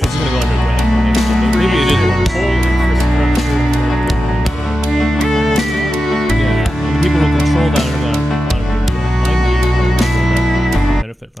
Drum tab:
CC |x-----|------|------|------|
RD |-xxxxx|xxxxxx|xxxxxx|xxxxxx|
SD |---o--|---o--|---o--|---o--|
BD |o-----|o----o|o-----|o----o|

CC |------|
RD |xxxxxx|
SD |---o--|
BD |o-----|